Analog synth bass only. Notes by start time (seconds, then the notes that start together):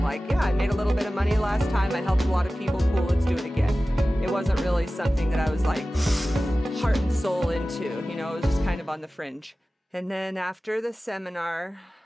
0.30 F#1
0.42 G#1
0.72 B1
1.20 D2
1.31 G#1
1.50 A1
1.61 B1
2.08 A1
2.21 C#2
2.68 B1
2.80 C#2
3.09 E2
3.57 G#2
3.69 F#1
3.87 E1
3.98 F#1
4.46 E1
4.57 A1
5.05 F#1
5.17 G#1
5.47 B1
5.95 D2
6.06 G#1
6.24 A1
6.36 B1
6.83 A1
6.95 C#2
7.43 B1
8.44 F#1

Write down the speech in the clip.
Like, yeah, I made a little bit of money last time. I helped a lot of people. Cool. Let's do it again. It wasn't really something that I was like heart and soul into, you know, it was just kind of on the fringe. And then after the seminar,